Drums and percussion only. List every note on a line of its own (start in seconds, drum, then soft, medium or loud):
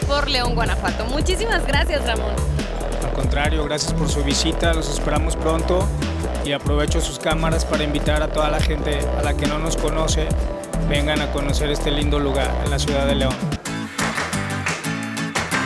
0.02 kick loud
0.02 closed hi-hat medium
0.02 crash loud
0.35 closed hi-hat medium
0.45 closed hi-hat medium
0.66 kick medium
0.66 open hi-hat medium
0.88 snare loud
0.88 closed hi-hat medium
1.09 closed hi-hat medium
1.21 kick loud
1.21 closed hi-hat medium
1.30 closed hi-hat medium
1.52 closed hi-hat medium
1.73 kick loud
1.73 closed hi-hat medium
2.06 closed hi-hat medium
2.16 closed hi-hat medium
2.38 kick medium
2.38 open hi-hat medium
2.59 snare loud
2.59 closed hi-hat medium
2.81 closed hi-hat medium
2.92 snare soft
2.92 closed hi-hat medium
3.02 closed hi-hat medium
3.23 kick loud
3.23 closed hi-hat medium
3.45 kick loud
3.45 closed hi-hat medium
3.78 closed hi-hat medium
3.88 closed hi-hat medium
4.09 kick medium
4.09 open hi-hat medium
4.30 snare loud
4.30 closed hi-hat medium
4.52 closed hi-hat medium
4.64 kick loud
4.64 closed hi-hat medium
4.73 closed hi-hat medium
4.95 closed hi-hat medium
5.16 kick loud
5.16 closed hi-hat medium
5.49 closed hi-hat soft
5.59 closed hi-hat medium
5.80 kick medium
5.80 open hi-hat medium
6.02 snare loud
6.02 closed hi-hat medium
6.23 closed hi-hat medium
6.35 snare soft
6.35 closed hi-hat medium
6.45 closed hi-hat medium
6.66 kick loud
6.66 closed hi-hat medium
6.88 kick loud
6.88 closed hi-hat medium
7.21 closed hi-hat soft
7.30 closed hi-hat medium
7.52 kick medium
7.52 open hi-hat medium
7.73 snare loud
7.73 closed hi-hat medium
7.95 closed hi-hat soft
8.06 kick loud
8.06 closed hi-hat medium
8.16 closed hi-hat medium
8.38 closed hi-hat medium
8.59 kick loud
8.59 closed hi-hat medium
8.92 closed hi-hat soft
9.02 closed hi-hat medium
9.23 kick medium
9.23 open hi-hat medium
9.45 snare loud
9.45 closed hi-hat medium
9.66 closed hi-hat soft
9.78 snare soft
9.78 closed hi-hat medium
9.88 closed hi-hat medium
10.09 kick loud
10.09 closed hi-hat medium
10.30 kick loud
10.30 closed hi-hat medium
10.64 closed hi-hat medium
10.73 closed hi-hat medium
10.95 kick medium
10.95 open hi-hat medium
11.16 snare loud
11.16 closed hi-hat medium
11.38 closed hi-hat soft
11.49 kick medium
11.49 closed hi-hat medium
11.59 closed hi-hat medium
11.80 closed hi-hat medium
12.02 kick loud
12.02 closed hi-hat medium
12.35 closed hi-hat medium
12.45 closed hi-hat medium
12.66 kick medium
12.66 open hi-hat medium
12.88 snare loud
12.88 closed hi-hat medium
13.09 closed hi-hat medium
13.09 high tom medium
13.21 snare soft
13.21 closed hi-hat medium
13.31 snare medium
13.31 closed hi-hat medium
13.42 mid tom medium
13.52 kick loud
13.52 snare loud
13.52 closed hi-hat medium